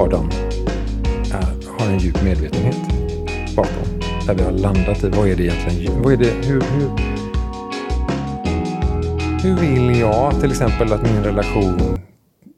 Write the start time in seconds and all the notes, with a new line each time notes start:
Already playing: G#1 G#3 B3 C#4 F#4 A#4
0.13 closed hi-hat
0.30 B3 C#4 F#4 A#4, closed hi-hat
0.51 closed hi-hat
0.67 snare, closed hi-hat
0.87 closed hi-hat
1.04 B3 C#4 F#4 A#4, kick, closed hi-hat
1.24 closed hi-hat
1.42 kick, closed hi-hat
1.61 closed hi-hat
1.79 B3 C#4 F#4 A#4, closed hi-hat
1.98 B1, closed hi-hat
2.15 C#2, snare, closed hi-hat
2.35 closed hi-hat
2.52 E1 E3 F#3 B3 D#4 F#4 G#4, closed hi-hat
2.72 closed hi-hat
2.90 E1, kick, closed hi-hat
3.08 closed hi-hat
3.27 D#4 F#4 G#4, closed hi-hat
3.46 closed hi-hat
3.64 snare, closed hi-hat
3.84 closed hi-hat
4.01 D#4 F#4 B4, closed hi-hat
4.20 closed hi-hat
4.37 F#1 F#3 B3 C#4 E4 G#4, kick, closed hi-hat
4.57 closed hi-hat
4.75 B3 E4 G#4, kick, closed hi-hat
4.94 closed hi-hat
5.12 snare, closed hi-hat
5.31 closed hi-hat
5.49 B3 E4 G#4, closed hi-hat
5.69 closed hi-hat
5.85 G#1 G#3 B3 C#4 F#4 A#4 F#5 A#5 C#6, kick, closed hi-hat
6.06 closed hi-hat
6.23 B3 C#4 F#4 A#4, closed hi-hat
6.42 closed hi-hat
6.60 snare, closed hi-hat
6.80 closed hi-hat
6.97 B3 C#4 F#4 G#4, kick, closed hi-hat
7.16 closed hi-hat
7.34 kick, closed hi-hat
7.53 closed hi-hat
7.71 B3 C#4 F#4 G#4, closed hi-hat
7.89 B1, closed hi-hat
8.08 C#2, snare, closed hi-hat
8.27 closed hi-hat
8.44 E1 E3 F#3 B3 D#4 F#4 G#4 G#5 E6, closed hi-hat
8.65 closed hi-hat
8.82 E1, kick, closed hi-hat
9.02 closed hi-hat
9.19 D#4 F#4 G#4, closed hi-hat
9.39 closed hi-hat
9.57 snare, closed hi-hat
9.76 closed hi-hat
9.94 D#4 F#4 G#4, closed hi-hat
10.12 closed hi-hat
10.29 F#1 F#3 B3 C#4 E4 G#4, kick, closed hi-hat
10.49 closed hi-hat
10.67 B3 E4 G#4, kick, closed hi-hat
10.87 closed hi-hat
11.05 snare, closed hi-hat
11.24 closed hi-hat
11.42 B3 E4 G#4, closed hi-hat
11.61 closed hi-hat
11.77 G#1 G#3 B3 C#4 F#4 A#4 A#5 C#6, kick, closed hi-hat